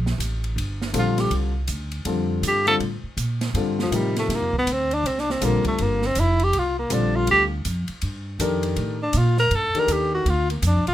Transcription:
Already playing: A#1
0.06 snare
0.18 A1, hi-hat pedal, ride
0.44 ride
0.56 G1, ride
0.82 snare
0.93 A#1 D3 G3 C4 F4 A4, hi-hat pedal, ride
0.99 F4
1.18 G4, snare, ride
1.31 C2, ride
1.68 D2, hi-hat pedal, ride
1.92 ride
2.05 F2 D3 G3 C4 F4 A4, ride
2.42 G2, hi-hat pedal, ride
2.48 G4
2.66 D3 G3 C4 F4 A4, ride
2.80 A2, ride
3.03 muted upright bass stroke
3.17 A#2, hi-hat pedal, ride
3.41 snare, ride
3.54 G2 D3 G3 C4 F4 A4, ride
3.79 F3, snare
3.91 A2 C3 F3 D#4 G4 A#4, hi-hat pedal, ride
3.96 G3
4.16 A3, snare, ride
4.28 G2, snare, ride
4.35 A#3
4.42 F2
4.53 C2, kick
4.58 B3
4.66 D2, hi-hat pedal, ride
4.72 C4
4.91 D4, ride
5.03 C2 C4, ride
5.18 D4, snare
5.30 C4, snare
5.41 A#1 D3 G3 A#3 C4 F4 A4, hi-hat pedal, ride
5.65 A3, muted upright bass stroke, kick, ride
5.78 G1 A#3, ride
6.02 C4, snare
6.15 F1, hi-hat pedal, ride
6.20 E4
6.39 ride
6.44 G4
6.53 C2, ride
6.58 F4
6.79 A#3
6.90 A#1 D3 G3 C4 D4 F4 A4, hi-hat pedal, ride
7.16 F4
7.27 D2 G4, ride
7.65 F2, hi-hat pedal, ride
7.88 muted upright bass stroke, ride
8.01 G2, ride
8.39 F2 D#3 D4 G4 A4 A#4, hi-hat pedal, ride
8.63 ride
8.76 A2, ride
9.03 D4
9.13 A#2, hi-hat pedal, ride
9.18 F4
9.37 A#4, snare
9.51 G2, ride
9.55 A4
9.74 D#3 D4 G4 A4 A#4, muted upright bass stroke, ride
9.79 A#4
9.87 D#2, hi-hat pedal, ride
9.93 G4
10.15 F#4
10.25 D2, ride
10.30 F4
10.50 A#3, ride
10.62 F2, hi-hat pedal, ride
10.67 D4
10.75 C2
10.87 A#1 F4, ride

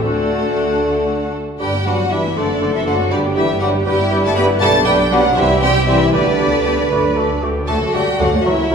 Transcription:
Already playing: A4
0.02 D2 D3 A3 D4 F#4 A4 D5 F#5
1.60 G1 G3 D4 G4 B4 G5 D6
1.73 B3 G4
1.86 F#3 G3 D4 F#4 B4 F#5 D6
1.99 B3 G4
2.11 E3 G3 D4 E4 B4 E5 D6
2.24 B3 G4
2.36 F#1 D3 A3 D4 A4 C5 D5 D6
2.49 C4 F#4
2.61 A3 D4 C5 D6
2.74 E3 C4 E4 F#4 E5
2.86 F#3 A3 D4 F#4 C5 F#5 D6
3.00 C4 F#4
3.11 G1 D3 G3 D4 G4 B4 D5 D6
3.25 B3 G4
3.36 E3 G3 D4 E4 G4 B4 E5 D6
3.50 B3 G4
3.60 F#3 G3 D4 F#4 G4 B4 F#5 D6
3.75 B3 G4
3.85 G1 G3 D4 E4 G4 B4 G5 D6
3.99 B3 G4
4.10 G3 D4 G4 B4 D6
4.25 A3 B3 G4 A4 A5
4.35 G3 B3 D4 G4 B4 B5 D6
4.49 B3 G4
4.60 B1 G3 A3 B3 D4 G4 A4 B4 A5 D6
4.74 G3 B3
4.85 G3 B3 D4 G4 B4 G5 D6
4.99 G3 B3
5.11 F#3 G3 B3 D4 F#4 G4 B4 F#5 D6
5.24 G3 B3
5.36 C2 E3 G3 C4 E4 G4 C5 E5 C6
5.49 G3 E4
5.62 E3 G3 C4 G4 C5 G5 C6
5.76 G3 E4
5.88 E3 G3 C4 E4 G4 C5 E5 C6
6.02 G3 E4
6.13 D2 D3 G3 B3 D4 G4 B4 D5 D6
6.27 G3 D4
6.39 D3 G3 B3 G4 B4 D6
6.54 G3 D4
6.65 D3 G3 B3 G4 B4 D6
6.79 G3 D4
6.91 D2 D3 A3 F#4 B4 D6
7.05 F#3 D4
7.17 D3 A3 F#4 A4 D6
7.31 F#3 D4
7.42 D3 A3 F#4 G4 D6
7.57 F#3 D4
7.67 D2 F#3 A3 F#4 A4 A5 D6
7.82 D2 F#3 A3
7.94 D2 D3 F#3 G3 A3 F#4 G4 A4 G5 D6
8.19 D2 F#3 A3 F#4 A4 F#5 D6
8.32 D2 F#3 A3
8.44 C#2 E3 F#3 E4 F#4 A#4 E5 C#6
8.58 C#2 F#3 A#3
8.70 C#2 F#3 A#3 A#4 C#6

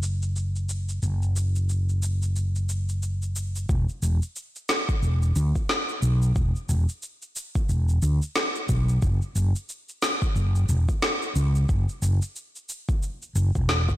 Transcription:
Already playing: F#1
0.03 shaker
0.22 shaker
0.36 shaker
0.56 shaker
0.69 shaker
0.89 shaker
1.03 F#1, shaker
1.22 shaker
1.36 shaker
1.56 shaker
1.69 shaker
1.89 shaker
2.03 shaker
2.22 shaker
2.36 shaker
2.56 shaker
2.69 shaker
2.89 shaker
3.03 shaker
3.22 shaker
3.36 shaker
3.56 shaker
3.69 E1, kick, shaker
3.89 shaker
4.02 E1, shaker
4.22 shaker
4.36 shaker
4.56 shaker
4.69 snare, shaker
4.89 kick, shaker
5.02 E1, shaker
5.22 shaker
5.36 D2, shaker
5.55 kick, shaker
5.69 snare, shaker
5.89 shaker
6.02 B1, shaker
6.22 shaker
6.36 E1, kick, shaker
6.56 shaker
6.69 E1, shaker
6.89 shaker
7.03 shaker
7.22 shaker
7.36 shaker
7.55 kick, shaker
7.69 E1, shaker
7.89 shaker
8.02 D2, shaker
8.22 shaker
8.36 snare, shaker
8.55 shaker
8.69 B1, kick, shaker
8.89 shaker
9.02 F#1, kick, shaker
9.22 shaker
9.35 F#1, shaker
9.56 shaker
9.69 shaker
9.89 shaker
10.02 snare, shaker
10.22 kick, shaker
10.36 F#1, shaker
10.55 shaker
10.69 E1, shaker
10.89 kick, shaker
11.02 snare, shaker
11.22 shaker
11.36 C#2, shaker
11.55 shaker
11.69 F#1, kick, shaker
11.89 shaker
12.02 F#1, shaker
12.22 shaker
12.36 shaker
12.56 shaker
12.69 shaker
12.89 kick, shaker
13.03 shaker
13.22 shaker
13.35 F#1, shaker
13.55 E1, kick, shaker
13.69 snare, shaker
13.89 F#1, kick, shaker

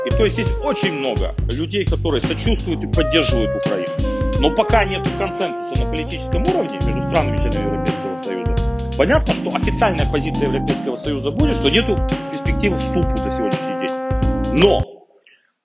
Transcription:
Already playing: C5
0.11 A#1 C#5, kick, closed hi-hat
0.35 A#4
0.46 kick, closed hi-hat
0.59 G#4
0.80 snare, closed hi-hat
1.04 closed hi-hat
1.16 kick, closed hi-hat
1.39 G#1, kick
1.51 closed hi-hat
1.87 G1, kick, closed hi-hat
2.22 G#1, snare, closed hi-hat
2.46 kick
2.57 G#1, closed hi-hat
2.93 A#1 D#5, kick, closed hi-hat
3.15 closed hi-hat
3.28 C2 C#5, kick, closed hi-hat
3.63 snare, closed hi-hat
3.86 snare, closed hi-hat
3.97 G#3 C4 C#4 D#4, kick, open hi-hat
4.03 C5
4.21 kick
4.33 kick, closed hi-hat
4.38 A#4
4.61 G#4
4.70 C2, kick, closed hi-hat
4.85 G4
5.04 F4, snare, closed hi-hat
5.41 closed hi-hat
5.75 A#1 A#3, kick, closed hi-hat
5.97 closed hi-hat
6.07 C#4, closed hi-hat
6.13 C4
6.33 kick
6.45 C#4, snare, closed hi-hat
6.69 closed hi-hat
6.80 C2 D#3 F3 B3 F4, kick, closed hi-hat
7.15 G1, closed hi-hat
7.20 D4
7.38 kick
7.50 F3 D4 D#4 B4, closed hi-hat
7.54 C4
7.86 snare, closed hi-hat
8.23 A#3, closed hi-hat
8.46 kick
8.57 C2, kick, closed hi-hat
8.79 closed hi-hat
8.92 closed hi-hat
9.15 kick
9.27 F#3 A#3 C4 D#4, snare, closed hi-hat
9.51 snare, closed hi-hat
9.63 C2 A#5, kick, closed hi-hat
9.86 G#5
9.98 F1 G5, kick, closed hi-hat
10.33 G3 A3 C4 D#4 A5, closed hi-hat
10.57 G5
10.68 F5, snare, closed hi-hat
10.91 D#5
11.04 A1 C#5, closed hi-hat
11.38 A#1 G#3 C4 C#4 D#4, kick, closed hi-hat
11.42 A#3
11.61 closed hi-hat
11.75 C4, closed hi-hat
11.97 kick
12.09 snare, closed hi-hat
12.14 C#4
12.33 closed hi-hat
12.45 C2 G#3 A#3 C4 D#4, kick, closed hi-hat
12.71 C4
12.81 closed hi-hat
13.03 kick
13.17 closed hi-hat
13.51 snare, closed hi-hat
13.88 closed hi-hat
14.11 kick
14.21 A#1 G#3 C4 C#4 D#4, kick, closed hi-hat
14.44 closed hi-hat
14.57 closed hi-hat
14.80 kick

